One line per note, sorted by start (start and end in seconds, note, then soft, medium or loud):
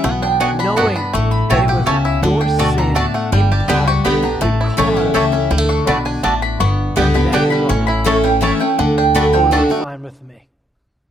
0.04 0.85 B1 loud
0.04 0.73 B2 medium
0.04 0.11 A3 medium
0.04 0.22 F#5 medium
0.11 0.41 B3 medium
0.22 0.39 D4 medium
0.22 0.40 G5 loud
0.40 0.75 F#2 loud
0.40 0.50 B3 medium
0.40 0.58 D4 medium
0.40 0.50 F#4 medium
0.40 0.50 D5 medium
0.40 0.50 F#5 loud
0.40 0.59 G#5 medium
0.59 0.94 D4 medium
0.59 0.76 B5 loud
0.76 1.12 G2 medium
0.76 0.86 B3 medium
0.76 1.14 B3 medium
0.76 0.86 F#4 loud
0.76 0.86 D5 medium
0.76 0.86 F#5 loud
0.76 0.95 A5 loud
0.96 1.14 D4 medium
0.96 1.13 B5 loud
1.13 1.41 A1 medium
1.13 1.84 A2 medium
1.13 1.65 A3 medium
1.13 1.31 C#6 loud
1.31 1.49 B5 loud
1.50 1.81 B1 medium
1.50 1.85 B2 medium
1.50 1.59 A3 medium
1.50 1.59 E4 medium
1.50 2.02 E4 medium
1.50 1.59 C#5 loud
1.50 1.68 G5 medium
1.50 1.59 A5 loud
1.68 2.20 G4 medium
1.68 1.86 F#5 loud
1.86 2.18 C#2 medium
1.86 2.21 C#3 medium
1.86 1.95 A3 medium
1.86 2.23 C#4 medium
1.86 1.96 E4 loud
1.86 1.96 C#5 medium
1.86 2.03 E5 medium
1.86 1.96 A5 loud
2.05 2.23 E4 medium
2.05 2.22 E5 medium
2.22 3.03 D2 loud
2.22 2.93 D3 medium
2.22 2.40 D4 medium
2.22 2.40 F#5 medium
2.41 2.58 D4 medium
2.41 2.58 G5 loud
2.59 2.94 B2 medium
2.59 2.68 A3 medium
2.59 2.95 D4 medium
2.59 2.69 F#4 loud
2.59 2.69 D5 loud
2.59 2.77 A5 medium
2.59 2.69 A5 loud
2.78 3.29 D3 medium
2.78 2.95 A#5 loud
2.95 3.31 A2 medium
2.95 3.05 A3 medium
2.95 3.33 D4 medium
2.95 3.05 F#4 medium
2.95 3.05 D5 loud
2.95 3.05 A5 loud
2.95 3.14 A5 loud
3.14 3.32 A3 medium
3.14 3.32 F#5 medium
3.32 3.59 G1 loud
3.32 4.02 G2 medium
3.32 3.84 G3 medium
3.32 3.50 G5 medium
3.52 3.86 G4 medium
3.52 3.68 A5 loud
3.68 3.99 C#2 loud
3.68 4.04 G3 loud
3.68 3.77 B3 medium
3.68 4.04 B3 loud
3.68 4.20 D4 medium
3.68 3.78 G4 loud
3.68 4.04 G4 loud
3.68 3.78 D5 loud
3.68 3.78 G5 loud
3.68 3.87 B5 medium
3.87 4.38 G4 medium
3.87 4.04 C#6 loud
4.04 4.36 B1 medium
4.04 4.23 D3 medium
4.04 4.23 G3 medium
4.04 4.14 B3 medium
4.04 4.42 B3 medium
4.04 4.23 B3 medium
4.04 4.14 G4 loud
4.04 4.21 G4 medium
4.04 4.14 D5 medium
4.04 4.15 G5 loud
4.04 4.23 B5 loud
4.22 4.42 B3 soft
4.22 4.42 D4 medium
4.22 4.40 G4 medium
4.22 4.41 A#5 medium
4.41 4.69 A1 medium
4.41 5.11 A2 loud
4.41 4.93 A3 medium
4.41 4.93 A5 medium
4.61 5.11 E4 medium
4.77 5.09 B1 medium
4.77 5.12 E3 medium
4.77 4.87 A3 medium
4.77 5.13 A3 loud
4.77 5.13 C#4 loud
4.77 4.87 E4 loud
4.77 5.13 E4 loud
4.77 5.13 G4 medium
4.77 4.87 C#5 loud
4.77 4.87 A5 loud
4.96 5.32 C#4 medium
4.96 5.14 F#5 loud
5.14 5.46 C#2 medium
5.14 5.32 E3 medium
5.14 5.23 A3 medium
5.14 5.32 A3 medium
5.14 5.33 C#4 medium
5.14 5.24 E4 medium
5.14 5.31 E4 medium
5.14 5.51 G4 medium
5.14 5.24 C#5 medium
5.14 5.49 E5 medium
5.14 5.24 A5 medium
5.32 5.51 C#4 medium
5.32 5.51 C#4 soft
5.32 5.50 E4 medium
5.51 5.78 D2 medium
5.51 6.20 D3 medium
5.51 5.58 G3 medium
5.58 5.87 A3 medium
5.69 5.86 D4 medium
5.69 5.86 C#6 loud
5.87 6.18 B1 medium
5.87 6.22 B2 loud
5.87 5.97 A3 medium
5.87 6.04 D4 medium
5.87 5.97 F#4 loud
5.87 5.97 D5 medium
5.87 5.97 A5 loud
5.87 6.05 B5 medium
6.05 6.22 D4 medium
6.05 6.23 G#5 loud
6.23 6.55 A1 medium
6.23 6.59 A2 medium
6.23 6.33 A3 medium
6.23 6.41 D4 medium
6.23 6.33 F#4 loud
6.23 6.33 D5 loud
6.23 6.42 A5 loud
6.23 6.33 A5 loud
6.42 6.60 D4 medium
6.42 6.60 B5 loud
6.60 6.87 G1 medium
6.60 7.30 G2 medium
6.60 6.96 B3 medium
6.60 7.11 C#6 loud
6.96 7.28 C#2 medium
6.96 7.14 D3 loud
6.96 7.15 G3 loud
6.96 7.06 B3 medium
6.96 7.48 B3 medium
6.96 7.15 B3 loud
6.96 7.06 G4 loud
6.96 7.13 G4 loud
6.96 7.06 D5 loud
6.96 7.06 G5 loud
7.14 7.66 D3 medium
7.14 7.32 B3 medium
7.14 7.32 G4 medium
7.14 7.32 B5 loud
7.32 7.64 B1 medium
7.32 7.68 D3 medium
7.32 7.68 G3 medium
7.32 7.42 B3 medium
7.32 7.68 B3 loud
7.32 7.70 D4 medium
7.32 7.43 G4 medium
7.32 7.69 G4 loud
7.32 7.43 D5 medium
7.32 7.43 G5 loud
7.32 7.50 A5 loud
7.50 7.70 G3 medium
7.50 7.69 B5 loud
7.69 8.50 A1 loud
7.69 8.39 A2 medium
7.69 8.05 C#4 medium
7.69 7.86 C#6 loud
7.87 8.39 E4 medium
7.87 8.05 B5 loud
8.04 8.23 E3 loud
8.04 8.24 A3 loud
8.04 8.15 A3 medium
8.04 8.58 C#4 medium
8.04 8.24 C#4 loud
8.04 8.15 E4 medium
8.04 8.22 E4 loud
8.04 8.16 C#5 loud
8.04 8.23 A5 loud
8.04 8.16 A5 loud
8.24 8.76 E3 medium
8.24 8.41 C#4 medium
8.24 8.42 E4 medium
8.24 8.41 G5 loud
8.41 8.60 E3 loud
8.41 8.60 A3 medium
8.41 8.52 A3 medium
8.41 8.60 C#4 medium
8.41 8.79 E4 medium
8.41 8.58 E4 medium
8.41 8.52 E4 medium
8.41 8.52 C#5 loud
8.41 8.60 A5 loud
8.41 8.52 A5 medium
8.60 9.71 A3 medium
8.60 8.79 C#4 medium
8.60 8.78 E4 medium
8.60 8.78 G5 medium
8.78 9.60 D2 loud
8.78 9.13 D3 medium
8.78 8.97 D4 medium
8.78 8.97 F#5 medium
8.98 9.15 D4 medium
8.98 9.15 G5 loud
9.15 9.33 D3 loud
9.15 9.33 A3 loud
9.15 9.25 A3 medium
9.15 9.33 D4 loud
9.15 9.51 D4 medium
9.15 9.25 F#4 loud
9.15 9.32 F#4 loud
9.15 9.25 D5 loud
9.15 9.25 A5 loud
9.15 9.33 B5 loud
9.33 9.84 D3 medium
9.33 9.51 D4 soft
9.33 9.51 F#4 medium
9.33 9.52 G5 loud
9.51 9.70 D3 medium
9.51 9.70 A3 medium
9.51 9.61 A3 medium
9.51 9.70 D4 medium
9.51 9.84 D4 medium
9.51 9.62 F#4 medium
9.51 9.69 F#4 medium
9.51 9.62 D5 medium
9.51 9.64 F#5 loud
9.51 9.62 A5 loud
9.70 9.84 A3 medium
9.70 9.84 D4 medium
9.70 9.84 F#4 medium